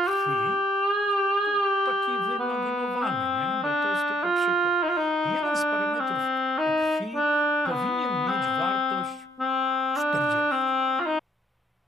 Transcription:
0.07 0.92 G4 medium
0.92 1.10 G#4 medium
1.10 1.39 G4 medium
1.39 1.56 G#4 medium
1.56 2.39 G4 medium
2.39 3.03 B3 medium
3.02 3.63 C4 medium
3.64 4.25 D4 medium
4.24 4.85 F4 medium
4.83 4.90 D#4 medium
4.89 4.99 F4 medium
4.97 5.44 D#4 medium
5.43 5.94 D4 medium
5.94 6.02 D4 soft
6.00 6.60 C4 medium
6.58 6.98 D#4 medium
7.15 7.67 D4 medium
7.66 7.72 C4 medium
7.70 8.30 B3 medium
8.28 9.15 C4 medium
9.40 9.98 C4 medium
9.97 10.53 D4 medium
10.52 11.02 C4 medium
11.00 11.07 F4 medium
11.06 11.20 D#4 medium

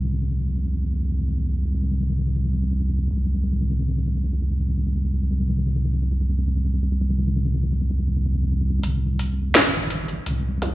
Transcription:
0.00 3.11 C2 medium
3.13 8.82 C2 medium
8.84 9.54 C2 loud
8.84 closed hi-hat medium
9.19 closed hi-hat medium
9.55 10.18 G1 medium
9.55 snare loud
9.55 closed hi-hat medium
9.91 closed hi-hat medium
10.08 closed hi-hat soft
10.26 10.74 C2 loud
10.26 closed hi-hat medium
10.62 closed hi-hat medium
10.62 mid tom medium

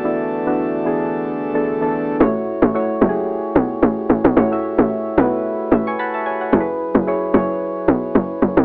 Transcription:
0.00 2.16 E2 medium
0.00 0.04 E3 medium
0.00 0.37 E3 medium
0.00 2.16 A3 medium
0.00 0.04 B3 medium
0.00 0.05 D4 medium
0.00 0.47 F#4 medium
0.00 0.86 G#4 medium
0.00 1.55 A4 loud
0.04 2.18 D3 medium
0.04 0.37 B3 medium
0.04 0.37 D4 medium
0.04 0.38 E4 medium
0.46 0.78 E3 medium
0.46 0.78 B3 medium
0.46 0.78 D4 medium
0.46 0.79 F#4 medium
0.85 1.39 E3 medium
0.85 1.39 B3 medium
0.85 1.40 D4 medium
0.85 1.40 G#4 loud
1.54 1.75 E3 medium
1.54 1.75 B3 medium
1.54 1.76 D4 medium
1.54 1.76 A4 medium
1.81 2.13 E3 medium
1.81 2.13 B3 medium
1.81 2.13 D4 medium
1.81 2.14 A4 medium
2.20 2.59 A1 loud
2.20 2.65 A3 medium
2.20 2.65 E4 medium
2.20 2.65 F#4 medium
2.20 2.65 C#5 loud
2.62 2.98 A1 loud
2.74 2.96 A3 medium
2.74 2.97 E4 medium
2.74 2.97 F#4 medium
2.74 2.97 C#5 loud
3.01 3.40 F#1 loud
3.01 3.88 A3 medium
3.01 3.89 E4 medium
3.01 3.89 F#4 medium
3.01 3.09 G4 medium
3.09 3.92 G#4 loud
3.56 3.81 B1 medium
3.83 4.08 A1 loud
4.10 4.23 A1 medium
4.25 4.36 B1 loud
4.36 4.75 A1 loud
4.36 4.48 A3 medium
4.36 4.49 E4 medium
4.36 4.49 F#4 medium
4.36 4.49 C#5 medium
4.51 5.05 A3 medium
4.51 5.06 E4 medium
4.51 5.06 F#4 medium
4.51 5.06 E5 medium
4.79 5.15 A1 loud
5.17 5.56 B1 loud
5.17 6.05 A3 medium
5.17 6.05 E4 medium
5.17 6.05 F#4 medium
5.17 6.05 B4 loud
5.72 5.97 A1 medium
5.72 5.97 E5 medium
5.87 5.99 G#5 medium
5.87 5.98 C#6 medium
5.99 6.13 F#5 medium
5.99 6.13 A5 medium
5.99 6.13 B5 medium
6.14 6.26 E5 medium
6.14 6.25 A5 medium
6.26 6.40 C#5 medium
6.26 6.40 G#5 medium
6.41 6.67 C#5 medium
6.41 6.67 F#5 medium
6.52 6.92 F#1 loud
6.52 6.97 F#3 medium
6.52 6.97 E4 medium
6.52 6.97 G#4 medium
6.52 6.61 A4 medium
6.60 7.01 B4 loud
6.95 7.31 F#1 loud
7.07 7.29 F#3 medium
7.07 7.29 E4 medium
7.07 7.29 G#4 medium
7.07 7.30 C#5 loud
7.34 7.73 F#1 loud
7.34 8.21 F#3 medium
7.34 8.21 E4 medium
7.34 8.21 G#4 medium
7.34 8.21 C#5 loud
7.88 8.13 B1 medium
8.15 8.40 F#1 loud
8.42 8.56 F#1 medium
8.57 8.64 B1 loud

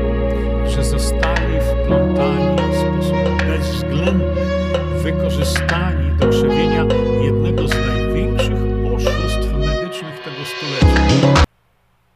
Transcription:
0.00 1.88 A#1 medium
0.00 1.87 G#3 medium
0.00 1.86 A#3 medium
0.00 1.87 C#4 medium
0.00 1.87 F4 medium
0.00 1.86 G#4 medium
0.00 1.88 A#4 medium
0.00 6.19 C#5 medium
1.23 finger snap soft
1.36 finger snap medium
1.89 6.20 D#2 medium
1.89 6.19 F#3 medium
1.89 6.19 D#4 medium
1.89 6.19 F4 medium
1.89 6.20 F4 medium
1.89 6.20 C#5 medium
2.17 2.40 G#4 medium
2.58 2.67 A#4 medium
2.58 cowbell medium
2.72 2.80 A#4 medium
3.13 3.21 A#4 medium
3.25 3.34 A#4 medium
3.25 cowbell medium
3.39 finger snap medium
4.07 cowbell medium
4.34 4.88 C#5 medium
4.74 cowbell medium
5.42 cowbell medium
5.55 finger snap medium
5.69 finger snap medium
6.22 9.74 G#1 medium
6.22 9.74 G#3 medium
6.22 9.74 B3 medium
6.22 10.78 F#4 medium
6.22 9.74 F#4 medium
6.22 9.75 A#4 medium
6.22 cowbell medium
6.50 6.72 G#4 medium
6.90 6.99 B4 medium
6.90 cowbell medium
7.04 7.13 B4 medium
7.58 cowbell soft
7.72 7.94 D#5 medium
7.72 finger snap medium
8.39 cowbell medium
9.07 9.29 D#5 medium
9.07 cowbell medium
9.62 9.75 D#5 medium
9.74 reverse cymbal medium
10.82 11.11 C#2 loud
10.82 11.19 F3 medium
10.82 11.44 F3 medium
10.82 11.20 C#4 medium
10.82 11.44 D#4 medium
10.82 11.20 D#4 medium
10.82 11.05 G#4 medium
10.82 11.44 B4 medium
10.82 11.20 B4 medium
10.82 kick loud
10.82 closed hi-hat medium
10.82 crash loud
10.82 downlifter medium
10.96 finger snap medium
10.96 closed hi-hat soft
11.09 11.19 C#3 loud
11.09 open hi-hat loud
11.22 11.38 C#3 medium
11.22 11.44 F3 medium
11.22 11.44 C#4 medium
11.22 11.44 D#4 medium
11.22 11.32 B4 medium
11.22 11.44 C#5 medium
11.22 closed hi-hat soft
11.22 cowbell medium
11.36 11.44 C#2 medium
11.36 11.44 B4 medium
11.36 kick loud
11.36 clap loud

